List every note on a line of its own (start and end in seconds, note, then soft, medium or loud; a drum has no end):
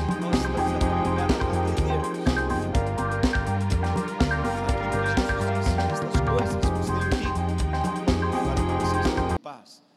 0.00 0.31 F3 loud
0.00 2.71 F3 medium
0.00 2.71 G#3 medium
0.00 0.32 C4 medium
0.00 0.32 D#4 medium
0.00 2.71 D#4 medium
0.00 0.32 G4 medium
0.00 0.33 G#4 medium
0.00 2.71 G5 medium
0.09 0.24 D#4 medium
0.09 0.21 G#4 medium
0.09 0.20 C5 medium
0.09 0.20 G5 medium
0.09 closed hi-hat medium
0.09 low conga medium
0.21 muted clean electric guitar stroke soft
0.21 closed hi-hat soft
0.31 0.53 C2 loud
0.31 0.49 F3 medium
0.31 0.49 C4 medium
0.31 0.49 D#4 medium
0.31 0.49 G4 medium
0.31 0.50 G#4 loud
0.31 muted clean electric guitar stroke soft
0.31 kick loud
0.31 snare loud
0.31 high conga medium
0.45 0.57 D#4 soft
0.45 0.57 G#4 medium
0.45 0.58 C5 soft
0.45 0.58 G5 medium
0.55 0.77 E1 medium
0.55 0.73 F3 medium
0.55 0.73 C4 medium
0.55 0.73 D#4 medium
0.55 0.77 D#4 medium
0.55 0.73 G4 medium
0.55 0.74 G#4 medium
0.55 0.69 G#4 medium
0.55 0.69 C5 medium
0.55 open hi-hat medium
0.55 high conga medium
0.59 0.68 G5 medium
0.69 muted clean electric guitar stroke soft
0.69 closed hi-hat soft
0.80 1.01 F1 medium
0.80 0.89 F3 medium
0.80 0.89 C4 medium
0.80 1.00 D#4 medium
0.80 0.89 D#4 medium
0.80 0.90 G4 medium
0.80 0.90 G#4 medium
0.80 1.01 G#4 medium
0.80 1.01 C5 medium
0.80 1.01 G5 medium
0.80 kick loud
0.80 closed hi-hat medium
0.80 muted conga soft
0.92 1.18 F3 medium
0.92 1.18 C4 medium
0.92 1.18 D#4 medium
0.92 1.19 G4 medium
0.92 1.18 G#4 loud
1.04 1.25 F1 medium
1.04 1.17 D#4 soft
1.04 1.17 G#4 medium
1.04 1.16 C5 medium
1.04 1.15 G5 medium
1.04 closed hi-hat medium
1.04 muted conga soft
1.16 1.28 D#4 soft
1.16 1.28 G#4 medium
1.16 1.29 C5 medium
1.16 1.30 G5 medium
1.16 closed hi-hat medium
1.29 1.46 F3 medium
1.29 1.46 C4 medium
1.29 1.46 D#4 medium
1.29 1.47 G4 medium
1.29 1.47 A#4 medium
1.29 muted clean electric guitar stroke soft
1.29 kick loud
1.29 snare loud
1.29 high conga medium
1.40 1.51 F1 medium
1.40 1.53 D#4 medium
1.40 1.54 G#4 medium
1.40 1.55 C5 medium
1.40 1.55 G5 medium
1.40 kick medium
1.40 closed hi-hat soft
1.52 1.73 F2 loud
1.52 2.05 F3 medium
1.52 2.05 C4 medium
1.52 2.05 D#4 medium
1.52 1.70 D#4 medium
1.52 2.06 G4 medium
1.52 1.67 G#4 medium
1.52 2.06 G#4 medium
1.52 1.66 C5 medium
1.52 1.66 G5 medium
1.52 closed hi-hat medium
1.67 muted clean electric guitar stroke soft
1.67 closed hi-hat soft
1.77 1.99 D#2 medium
1.77 muted clean electric guitar stroke medium
1.77 kick loud
1.77 closed hi-hat medium
1.77 muted conga soft
1.90 2.00 D#4 medium
1.90 2.01 G#4 medium
1.90 2.01 C5 medium
1.90 2.02 G5 medium
2.02 2.18 D#4 medium
2.02 2.13 G#4 medium
2.02 2.13 C5 medium
2.02 2.11 G5 medium
2.02 closed hi-hat medium
2.13 muted clean electric guitar stroke soft
2.13 closed hi-hat soft
2.25 2.53 C2 medium
2.25 2.60 F3 medium
2.25 2.60 C4 medium
2.25 2.60 D#4 medium
2.25 2.61 G4 medium
2.25 2.61 G#4 loud
2.25 muted clean electric guitar stroke soft
2.25 kick loud
2.25 snare medium
2.25 high conga medium
2.36 2.48 D#4 medium
2.36 2.49 G#4 medium
2.36 2.49 C5 medium
2.36 2.50 G5 medium
2.36 closed hi-hat soft
2.49 2.71 F#1 medium
2.49 2.69 D#4 medium
2.49 2.61 G#4 medium
2.49 2.61 C5 medium
2.49 2.60 G5 loud
2.49 open hi-hat medium
2.49 high conga medium
2.61 muted clean electric guitar stroke soft
2.61 closed hi-hat soft
2.73 2.95 G1 loud
2.73 3.42 G3 loud
2.73 6.60 G3 medium
2.73 6.60 D4 medium
2.73 2.93 F4 medium
2.73 6.59 F4 medium
2.73 3.43 G4 medium
2.73 2.94 A#4 medium
2.73 3.43 A#4 medium
2.73 6.60 A#4 medium
2.73 2.94 D5 medium
2.73 3.43 D5 medium
2.73 3.43 F5 loud
2.73 2.94 G5 medium
2.73 kick loud
2.73 closed hi-hat medium
2.73 muted conga soft
2.87 closed hi-hat soft
2.97 3.19 G1 medium
2.97 3.09 F4 medium
2.97 3.09 A#4 medium
2.97 3.09 D5 medium
2.97 3.07 G5 medium
2.97 closed hi-hat medium
2.97 muted conga soft
3.09 3.19 F4 soft
3.09 3.20 A#4 medium
3.09 3.20 D5 medium
3.09 3.21 G5 medium
3.09 closed hi-hat soft
3.23 kick medium
3.23 snare loud
3.23 high conga medium
3.33 3.46 G1 medium
3.33 3.44 F4 medium
3.33 3.45 A#4 medium
3.33 3.45 D5 medium
3.33 3.46 G5 medium
3.33 kick medium
3.33 closed hi-hat soft
3.45 3.68 G2 medium
3.45 3.62 F4 medium
3.45 3.59 A#4 medium
3.45 3.58 D5 medium
3.45 3.58 G5 medium
3.45 closed hi-hat medium
3.59 muted clean electric guitar stroke soft
3.59 closed hi-hat soft
3.70 3.92 F2 medium
3.70 muted clean electric guitar stroke soft
3.70 kick loud
3.70 closed hi-hat medium
3.70 muted conga soft
3.83 3.94 F4 medium
3.83 3.95 A#4 medium
3.83 3.95 D5 medium
3.83 3.96 G5 medium
3.83 snare soft
3.83 closed hi-hat soft
3.95 4.11 F4 medium
3.95 4.06 A#4 medium
3.95 4.06 D5 medium
3.95 4.05 G5 medium
3.95 closed hi-hat medium
3.95 low conga medium
4.06 muted clean electric guitar stroke soft
4.06 closed hi-hat soft
4.18 4.41 D2 medium
4.18 4.37 G3 medium
4.18 4.37 G4 medium
4.18 4.37 A#4 medium
4.18 4.37 D5 medium
4.18 4.37 F5 medium
4.18 muted clean electric guitar stroke soft
4.18 kick loud
4.18 snare medium
4.18 high conga medium
4.31 4.42 F4 medium
4.31 4.43 A#4 medium
4.31 4.43 D5 medium
4.31 4.44 G5 medium
4.31 closed hi-hat soft
4.43 4.69 F#1 medium
4.43 4.61 G3 medium
4.43 4.64 F4 medium
4.43 4.61 G4 medium
4.43 4.61 A#4 medium
4.43 4.55 A#4 medium
4.43 4.61 D5 medium
4.43 4.55 D5 loud
4.43 4.61 F5 medium
4.43 4.55 G5 medium
4.43 open hi-hat medium
4.43 high conga medium
4.56 muted clean electric guitar stroke soft
4.56 closed hi-hat soft
4.67 4.89 G1 medium
4.67 4.77 G3 medium
4.67 4.87 F4 medium
4.67 4.77 G4 medium
4.67 4.88 A#4 medium
4.67 4.77 A#4 medium
4.67 4.88 D5 medium
4.67 4.77 D5 medium
4.67 4.77 F5 medium
4.67 4.88 G5 medium
4.67 kick loud
4.67 closed hi-hat medium
4.67 muted conga soft
4.80 5.06 G3 medium
4.80 5.06 G4 medium
4.80 5.07 A#4 medium
4.80 5.07 D5 medium
4.80 5.07 F5 medium
4.91 5.14 G1 loud
4.91 5.05 F4 medium
4.91 5.04 A#4 medium
4.91 5.04 D5 medium
4.91 5.03 G5 medium
4.91 closed hi-hat medium
4.91 muted conga medium
5.04 5.16 F4 medium
5.04 5.17 A#4 medium
5.04 5.17 D5 medium
5.04 5.17 G5 medium
5.04 closed hi-hat soft
5.17 5.34 G3 medium
5.17 5.35 G4 medium
5.17 5.34 A#4 medium
5.17 5.35 D5 medium
5.17 5.35 G5 loud
5.17 kick loud
5.17 snare loud
5.17 high conga medium
5.29 5.40 G1 medium
5.29 5.39 F4 medium
5.29 5.40 A#4 medium
5.29 5.41 D5 medium
5.29 5.41 G5 medium
5.29 kick medium
5.29 closed hi-hat soft
5.40 5.61 G2 loud
5.40 5.92 G3 medium
5.40 5.57 F4 medium
5.40 5.92 G4 medium
5.40 5.54 A#4 medium
5.40 5.93 A#4 medium
5.40 5.93 D5 medium
5.40 5.53 D5 medium
5.40 5.48 E5 medium
5.40 5.52 G5 medium
5.40 closed hi-hat medium
5.48 5.96 F5 medium
5.54 muted clean electric guitar stroke soft
5.54 closed hi-hat soft
5.66 5.86 F2 medium
5.66 muted clean electric guitar stroke soft
5.66 kick loud
5.66 snare medium
5.78 5.89 F4 medium
5.78 5.90 A#4 medium
5.78 5.90 D5 medium
5.78 5.91 G5 loud
5.78 snare soft
5.90 6.06 F4 medium
5.90 6.03 A#4 medium
5.90 6.03 D5 medium
5.90 6.02 G5 medium
5.90 high tom medium
6.02 muted clean electric guitar stroke medium
6.02 high tom medium
6.14 6.35 D2 medium
6.14 6.48 G3 medium
6.14 6.48 G4 medium
6.14 6.49 A#4 medium
6.14 6.49 D5 medium
6.14 6.49 F5 medium
6.14 muted clean electric guitar stroke soft
6.14 kick loud
6.14 mid tom medium
6.14 high conga medium
6.27 6.39 F4 soft
6.27 6.39 A#4 medium
6.27 6.39 D5 medium
6.27 6.40 G5 medium
6.27 mid tom medium
6.39 6.59 E1 medium
6.39 6.59 F4 medium
6.39 6.52 A#4 medium
6.39 6.51 D5 loud
6.39 6.51 G5 loud
6.39 floor tom loud
6.39 high conga medium
6.50 muted clean electric guitar stroke soft
6.50 floor tom medium
6.62 6.84 F1 medium
6.62 7.31 F3 medium
6.62 9.37 F3 medium
6.62 9.37 G#3 medium
6.62 7.31 C4 medium
6.62 7.31 D#4 medium
6.62 9.37 D#4 medium
6.62 6.83 D#4 medium
6.62 7.31 G4 medium
6.62 7.32 G#4 loud
6.62 6.83 G#4 medium
6.62 6.83 C5 medium
6.62 9.37 G5 medium
6.62 kick loud
6.62 closed hi-hat medium
6.62 muted conga soft
6.66 6.84 G5 medium
6.75 closed hi-hat soft
6.87 7.07 F1 medium
6.87 7.01 D#4 medium
6.87 7.00 G#4 medium
6.87 7.00 C5 medium
6.87 6.99 G5 medium
6.87 closed hi-hat medium
6.87 muted conga soft
7.00 7.12 D#4 soft
7.00 7.13 G#4 medium
7.00 7.13 C5 medium
7.00 7.13 G5 medium
7.00 closed hi-hat medium
7.12 muted clean electric guitar stroke soft
7.12 kick loud
7.12 snare loud
7.12 high conga medium
7.23 7.34 F1 medium
7.23 7.36 D#4 medium
7.23 7.37 G#4 medium
7.23 7.38 C5 medium
7.23 7.38 G5 medium
7.23 kick medium
7.35 7.60 F2 medium
7.35 7.52 D#4 medium
7.35 7.50 G#4 medium
7.35 7.49 C5 medium
7.35 closed hi-hat medium
7.40 7.48 G5 medium
7.49 muted clean electric guitar stroke soft
7.49 closed hi-hat soft
7.58 7.80 D#2 medium
7.58 muted clean electric guitar stroke soft
7.58 kick loud
7.58 closed hi-hat medium
7.73 7.84 D#4 medium
7.73 7.85 G#4 medium
7.73 7.86 C5 medium
7.73 7.86 G5 medium
7.73 snare soft
7.84 8.01 D#4 medium
7.84 7.98 G#4 medium
7.84 7.97 C5 medium
7.84 7.97 G5 medium
7.84 closed hi-hat medium
7.84 low conga medium
7.96 muted clean electric guitar stroke soft
7.96 closed hi-hat soft
8.07 8.29 F2 medium
8.07 8.25 F3 loud
8.07 8.25 C4 medium
8.07 8.25 D#4 medium
8.07 8.25 G4 medium
8.07 8.26 G#4 medium
8.07 muted clean electric guitar stroke soft
8.07 kick loud
8.07 snare loud
8.07 high conga medium
8.22 8.32 D#4 medium
8.22 8.34 G#4 soft
8.22 8.34 C5 medium
8.22 8.34 G5 medium
8.32 8.49 F3 medium
8.32 8.50 C4 medium
8.32 8.50 D#4 medium
8.32 8.53 D#4 medium
8.32 8.50 G4 medium
8.32 8.50 G#4 loud
8.32 8.47 G#4 loud
8.32 8.46 C5 loud
8.32 8.46 G5 loud
8.32 open hi-hat medium
8.32 high conga medium
8.44 8.55 C2 medium
8.44 muted clean electric guitar stroke soft
8.44 closed hi-hat soft
8.56 8.78 F1 loud
8.56 8.65 F3 medium
8.56 8.65 C4 medium
8.56 8.66 D#4 medium
8.56 8.77 D#4 medium
8.56 8.66 G4 medium
8.56 8.66 G#4 medium
8.56 8.78 G#4 medium
8.56 8.78 C5 medium
8.56 8.78 G5 medium
8.56 kick loud
8.56 closed hi-hat medium
8.56 muted conga soft
8.68 8.94 F3 medium
8.68 8.95 C4 medium
8.68 8.95 D#4 medium
8.68 8.95 G4 medium
8.68 8.95 G#4 loud
8.68 closed hi-hat soft
8.80 9.02 F1 loud
8.80 8.95 D#4 medium
8.80 8.94 G#4 medium
8.80 8.94 C5 medium
8.80 closed hi-hat medium
8.80 muted conga soft
8.84 8.93 G5 medium
8.94 9.05 D#4 soft
8.94 9.06 G#4 medium
8.94 9.06 C5 medium
8.94 9.07 G5 medium
8.94 closed hi-hat soft
9.05 9.22 F3 medium
9.05 9.22 C4 medium
9.05 9.23 D#4 medium
9.05 9.23 G4 medium
9.05 9.23 A#4 medium
9.05 muted clean electric guitar stroke soft
9.05 kick medium
9.05 snare loud
9.05 high conga medium
9.17 9.28 F1 medium
9.17 9.28 D#4 medium
9.17 9.30 G#4 medium
9.17 9.30 C5 medium
9.17 9.30 G5 medium
9.17 kick medium
9.17 closed hi-hat soft
9.29 9.37 F2 medium
9.29 9.37 F3 medium
9.29 9.37 C4 medium
9.29 9.37 D#4 medium
9.29 9.37 G4 medium
9.29 9.37 G#4 medium
9.29 9.37 C5 medium
9.29 9.37 G5 medium
9.29 closed hi-hat medium